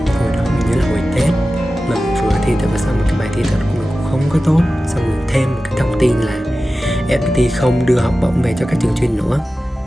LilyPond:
<<
  \new Staff \with { instrumentName = "Steel-string acoustic guitar" } { \time 6/8 \key ees \mixolydian \tempo 4. = 53 des'8 f'8 ees'8 des'8. f'16 g'8 | aes'2~ aes'8 r8 | r8 bes'8 des''8 c''8 des''8 ees''8 | d''8 d''8 f''8 f''4 r8 | }
  \new Staff \with { instrumentName = "String section" } { \time 6/8 \key ees \mixolydian << { c'''2.~ | c'''2. | r2. | r2. | } \\ { <des' bes'>2. | <aes' ees''>2. | r2. | r2. | } >> }
  \new Staff \with { instrumentName = "Clean electric guitar" } { \time 6/8 \key ees \mixolydian << { des'8 des'8 des'4 c''8 f'8 | c'8 ees'8 c'2 | <aes ees' aes'>8 aes'8 aes'4 ees'4 | r8 f'8 bes'2 | } \\ { bes,4. bes4. | aes,4. bes,8 c8 des8 | ees4. aes4. | bes,4. bes,8 c8 d8 | } >> }
  \new Staff \with { instrumentName = "Harp" } { \time 6/8 \key ees \mixolydian f2 f4 | ees4. aes8 ees4 | bes4. <bes ees' aes'>4 bes8 | f4. <bes d' bes'>4 bes8 | }
  \new Staff \with { instrumentName = "Fretless electric bass" } { \clef bass \time 6/8 \key ees \mixolydian bes,,4. bes,,8 r4 | aes,,4. aes,,8 r4 | ees,4. bes,,4 c,8 | bes,,4. f,4 bes,8 | }
  \new DrumStaff \with { instrumentName = "Drums" } \drummode { \time 6/8 <bd cymr>8 cymr8 <bd cymr>8 <cymr sn>8 cymr8 cymr8 | <bd cymr>8 cymr8 <bd cymr>8 <cymr sn>8 cymr8 cymr8 | r4. r4. | r4. r4. | }
>>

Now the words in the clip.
hồi đó mình nhớ là hồi Tết, mà mình vừa thi tự xong một cái bài thi tự của mình cũng không có tốt. Xong mình thêm một cái thông tin là FPT không đưa học bổng về cho các trường chuyên nữa.